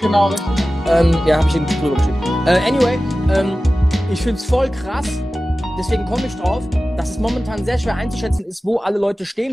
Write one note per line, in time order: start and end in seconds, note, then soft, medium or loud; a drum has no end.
0.00 0.33 F#2 loud
0.00 1.12 F#2 medium
0.00 1.12 C#3 medium
0.00 1.12 E3 medium
0.00 1.13 A#3 medium
0.00 1.13 C#4 medium
0.00 1.15 F#4 medium
0.00 1.95 A#4 medium
0.00 0.30 B4 loud
0.00 1.93 D#5 medium
0.00 4.46 F#5 medium
0.00 1.96 C#6 medium
0.00 closed hi-hat medium
0.30 0.47 A#4 medium
0.30 closed hi-hat medium
0.47 0.56 B1 medium
0.47 0.87 G#4 loud
0.57 0.81 C#2 loud
0.57 snare loud
0.57 clap medium
0.57 closed hi-hat medium
0.86 1.44 A#1 medium
0.86 1.12 F#4 medium
0.86 closed hi-hat medium
1.03 kick loud
1.13 1.97 F#2 medium
1.13 1.97 C#3 medium
1.13 1.97 E3 medium
1.13 1.98 A#3 medium
1.13 1.98 C#4 medium
1.13 1.97 F#4 medium
1.13 1.40 G#4 loud
1.13 closed hi-hat medium
1.40 1.87 C#2 medium
1.40 1.70 A#4 loud
1.40 kick loud
1.40 closed hi-hat medium
1.68 1.98 F#4 medium
1.68 snare loud
1.68 clap medium
1.68 closed hi-hat medium
1.95 2.20 B1 loud
1.95 2.26 D#4 soft
1.95 2.26 F#4 soft
1.95 2.03 G#4 medium
1.95 4.46 G#4 medium
1.95 4.46 D#5 medium
1.95 4.46 B5 medium
1.95 kick loud
1.95 closed hi-hat medium
2.00 2.26 G#3 soft
2.22 2.61 B1 loud
2.22 3.35 B2 medium
2.22 3.36 D#3 medium
2.22 3.45 B4 medium
2.22 closed hi-hat medium
2.27 3.36 G#3 medium
2.27 3.37 D#4 loud
2.27 3.38 F#4 loud
2.55 closed hi-hat medium
2.70 2.79 A#1 medium
2.80 3.11 F#1 loud
2.80 snare loud
2.80 clap medium
2.80 closed hi-hat medium
3.09 3.32 B1 loud
3.09 closed hi-hat medium
3.26 kick medium
3.35 3.65 B2 medium
3.35 3.59 B2 loud
3.35 3.65 D#3 medium
3.35 3.65 G#3 loud
3.35 3.64 D#4 medium
3.35 3.62 F#4 loud
3.35 closed hi-hat medium
3.45 4.15 A#4 medium
3.64 3.87 B1 loud
3.64 4.49 G#3 soft
3.64 4.50 D#4 medium
3.64 4.50 F#4 medium
3.64 kick loud
3.64 closed hi-hat medium
3.82 kick loud
3.91 4.15 F#2 loud
3.91 snare loud
3.91 clap medium
3.91 closed hi-hat loud
4.20 4.34 A#1 medium
4.20 closed hi-hat medium
4.49 4.85 B1 loud
4.49 4.77 B2 medium
4.49 4.77 F#3 medium
4.49 4.77 A#3 medium
4.49 4.76 D#4 medium
4.49 4.75 F#4 medium
4.49 kick loud
4.49 closed hi-hat medium
4.76 5.59 A#3 soft
4.76 5.61 D#4 soft
4.76 5.60 F#4 soft
4.76 closed hi-hat medium
4.94 5.03 C#2 medium
5.04 5.27 B1 medium
5.04 5.32 D#5 medium
5.04 snare medium
5.04 clap medium
5.04 closed hi-hat medium
5.33 5.62 D#2 medium
5.33 5.60 F#5 medium
5.33 closed hi-hat medium
5.49 kick medium
5.59 5.83 F#1 medium
5.59 6.14 F#3 soft
5.59 6.15 A#3 soft
5.59 6.16 D#4 medium
5.59 6.17 F#4 medium
5.59 closed hi-hat medium
5.64 5.90 A#5 loud
5.88 6.33 A#1 medium
5.88 6.17 F#5 medium
5.88 kick medium
5.88 closed hi-hat medium
6.15 6.71 F#3 medium
6.15 6.72 A#3 medium
6.15 6.72 D#4 medium
6.15 6.72 F#4 medium
6.15 6.46 F#5 medium
6.15 snare medium
6.15 clap medium
6.15 closed hi-hat medium
6.44 6.67 A#1 loud
6.44 6.55 E5 medium
6.44 kick medium
6.44 closed hi-hat medium
6.72 7.09 B1 medium
6.72 7.00 B2 medium
6.72 7.01 F#3 medium
6.72 7.00 A#3 medium
6.72 6.99 D#4 medium
6.72 6.98 F#4 medium
6.72 7.82 D#5 medium
6.72 kick loud
6.72 closed hi-hat medium
6.99 7.83 A#3 soft
6.99 7.84 D#4 soft
6.99 7.84 F#4 soft
6.99 closed hi-hat soft
7.17 7.26 A#1 medium
7.27 7.51 A#1 medium
7.27 snare medium
7.27 clap medium
7.27 closed hi-hat medium
7.57 7.79 B1 medium
7.57 closed hi-hat medium
7.74 kick medium
7.83 8.13 F#1 medium
7.83 8.39 F#3 medium
7.83 8.39 A#3 medium
7.83 8.39 D#4 medium
7.83 8.39 F#4 medium
7.83 closed hi-hat medium
8.12 8.35 B1 medium
8.12 closed hi-hat medium
8.30 kick medium